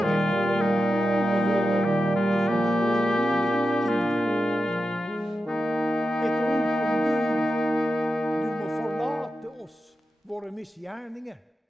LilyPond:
<<
  \new Staff \with { instrumentName = "Flute" } { \time 4/4 \key ees \major \tempo 4 = 40 g''2 aes''4. r8 | g''1 | }
  \new Staff \with { instrumentName = "Oboe" } { \time 4/4 \key ees \major f'8 ees'4 g'16 f'16 g'4 f'4 | ees'1 | }
  \new Staff \with { instrumentName = "Clarinet" } { \time 4/4 \key ees \major g2 bes8 c'8 d'8 r8 | ees'1 | }
  \new Staff \with { instrumentName = "French horn" } { \clef bass \time 4/4 \key ees \major ees16 g16 bes16 ees'16 bes16 g16 ees16 g16 f16 aes16 bes16 d'16 bes16 aes16 f16 aes16 | bes1 | }
  \new Staff \with { instrumentName = "Bassoon" } { \clef bass \time 4/4 \key ees \major bes,2.~ bes,8 r8 | ees1 | }
>>